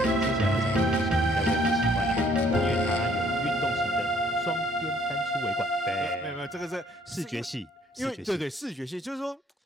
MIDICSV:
0, 0, Header, 1, 5, 480
1, 0, Start_track
1, 0, Key_signature, -4, "minor"
1, 0, Tempo, 355872
1, 1494, Time_signature, 4, 2, 24, 8
1, 11826, End_track
2, 0, Start_track
2, 0, Title_t, "Accordion"
2, 0, Program_c, 0, 21
2, 85, Note_on_c, 0, 76, 86
2, 518, Note_off_c, 0, 76, 0
2, 558, Note_on_c, 0, 76, 85
2, 994, Note_off_c, 0, 76, 0
2, 1026, Note_on_c, 0, 79, 86
2, 1465, Note_off_c, 0, 79, 0
2, 1485, Note_on_c, 0, 79, 91
2, 2877, Note_off_c, 0, 79, 0
2, 3417, Note_on_c, 0, 77, 82
2, 8282, Note_off_c, 0, 77, 0
2, 11826, End_track
3, 0, Start_track
3, 0, Title_t, "Upright piano"
3, 0, Program_c, 1, 0
3, 48, Note_on_c, 1, 60, 65
3, 52, Note_on_c, 1, 64, 62
3, 61, Note_on_c, 1, 67, 65
3, 388, Note_off_c, 1, 60, 0
3, 389, Note_off_c, 1, 64, 0
3, 394, Note_off_c, 1, 67, 0
3, 1006, Note_on_c, 1, 60, 68
3, 1011, Note_on_c, 1, 64, 58
3, 1016, Note_on_c, 1, 67, 78
3, 1347, Note_off_c, 1, 60, 0
3, 1349, Note_off_c, 1, 64, 0
3, 1351, Note_off_c, 1, 67, 0
3, 1972, Note_on_c, 1, 58, 59
3, 1977, Note_on_c, 1, 63, 52
3, 1979, Note_on_c, 1, 67, 71
3, 2219, Note_on_c, 1, 77, 60
3, 2310, Note_off_c, 1, 58, 0
3, 2312, Note_off_c, 1, 63, 0
3, 2313, Note_off_c, 1, 67, 0
3, 2441, Note_off_c, 1, 77, 0
3, 2456, Note_on_c, 1, 79, 59
3, 2679, Note_off_c, 1, 79, 0
3, 2703, Note_on_c, 1, 77, 60
3, 2922, Note_on_c, 1, 58, 73
3, 2923, Note_off_c, 1, 77, 0
3, 2927, Note_on_c, 1, 63, 74
3, 2931, Note_on_c, 1, 75, 60
3, 2936, Note_on_c, 1, 67, 83
3, 3156, Note_off_c, 1, 75, 0
3, 3169, Note_on_c, 1, 73, 63
3, 3265, Note_off_c, 1, 58, 0
3, 3267, Note_off_c, 1, 63, 0
3, 3272, Note_off_c, 1, 67, 0
3, 3380, Note_on_c, 1, 60, 73
3, 3395, Note_off_c, 1, 73, 0
3, 3411, Note_on_c, 1, 65, 66
3, 3437, Note_on_c, 1, 68, 81
3, 8758, Note_off_c, 1, 60, 0
3, 8789, Note_off_c, 1, 65, 0
3, 8815, Note_off_c, 1, 68, 0
3, 11826, End_track
4, 0, Start_track
4, 0, Title_t, "Double bass"
4, 0, Program_c, 2, 43
4, 0, Note_on_c, 2, 36, 85
4, 349, Note_off_c, 2, 36, 0
4, 531, Note_on_c, 2, 43, 88
4, 916, Note_off_c, 2, 43, 0
4, 1013, Note_on_c, 2, 40, 80
4, 1398, Note_off_c, 2, 40, 0
4, 1500, Note_on_c, 2, 39, 84
4, 2266, Note_off_c, 2, 39, 0
4, 2454, Note_on_c, 2, 34, 80
4, 2839, Note_off_c, 2, 34, 0
4, 2930, Note_on_c, 2, 39, 68
4, 3149, Note_off_c, 2, 39, 0
4, 3182, Note_on_c, 2, 41, 65
4, 3395, Note_off_c, 2, 41, 0
4, 3406, Note_on_c, 2, 29, 75
4, 8277, Note_off_c, 2, 29, 0
4, 11826, End_track
5, 0, Start_track
5, 0, Title_t, "Drums"
5, 53, Note_on_c, 9, 65, 63
5, 60, Note_on_c, 9, 63, 80
5, 70, Note_on_c, 9, 73, 65
5, 188, Note_off_c, 9, 65, 0
5, 195, Note_off_c, 9, 63, 0
5, 205, Note_off_c, 9, 73, 0
5, 300, Note_on_c, 9, 65, 64
5, 307, Note_on_c, 9, 73, 67
5, 435, Note_off_c, 9, 65, 0
5, 442, Note_off_c, 9, 73, 0
5, 537, Note_on_c, 9, 65, 66
5, 546, Note_on_c, 9, 74, 63
5, 672, Note_off_c, 9, 65, 0
5, 681, Note_off_c, 9, 74, 0
5, 777, Note_on_c, 9, 63, 76
5, 912, Note_off_c, 9, 63, 0
5, 1013, Note_on_c, 9, 63, 77
5, 1018, Note_on_c, 9, 65, 65
5, 1039, Note_on_c, 9, 73, 58
5, 1148, Note_off_c, 9, 63, 0
5, 1153, Note_off_c, 9, 65, 0
5, 1174, Note_off_c, 9, 73, 0
5, 1252, Note_on_c, 9, 65, 63
5, 1265, Note_on_c, 9, 73, 67
5, 1387, Note_off_c, 9, 65, 0
5, 1400, Note_off_c, 9, 73, 0
5, 1501, Note_on_c, 9, 65, 62
5, 1502, Note_on_c, 9, 74, 70
5, 1636, Note_off_c, 9, 65, 0
5, 1637, Note_off_c, 9, 74, 0
5, 1973, Note_on_c, 9, 65, 66
5, 1974, Note_on_c, 9, 63, 73
5, 1994, Note_on_c, 9, 73, 65
5, 2108, Note_off_c, 9, 65, 0
5, 2109, Note_off_c, 9, 63, 0
5, 2129, Note_off_c, 9, 73, 0
5, 2225, Note_on_c, 9, 65, 66
5, 2234, Note_on_c, 9, 73, 65
5, 2360, Note_off_c, 9, 65, 0
5, 2369, Note_off_c, 9, 73, 0
5, 2465, Note_on_c, 9, 65, 66
5, 2481, Note_on_c, 9, 74, 60
5, 2600, Note_off_c, 9, 65, 0
5, 2616, Note_off_c, 9, 74, 0
5, 2938, Note_on_c, 9, 65, 68
5, 2938, Note_on_c, 9, 66, 65
5, 2949, Note_on_c, 9, 63, 69
5, 2953, Note_on_c, 9, 73, 60
5, 3073, Note_off_c, 9, 65, 0
5, 3073, Note_off_c, 9, 66, 0
5, 3084, Note_off_c, 9, 63, 0
5, 3088, Note_off_c, 9, 73, 0
5, 3178, Note_on_c, 9, 65, 56
5, 3203, Note_on_c, 9, 73, 65
5, 3313, Note_off_c, 9, 65, 0
5, 3338, Note_off_c, 9, 73, 0
5, 3409, Note_on_c, 9, 66, 84
5, 3432, Note_on_c, 9, 64, 88
5, 3439, Note_on_c, 9, 74, 91
5, 3544, Note_off_c, 9, 66, 0
5, 3567, Note_off_c, 9, 64, 0
5, 3574, Note_off_c, 9, 74, 0
5, 11826, End_track
0, 0, End_of_file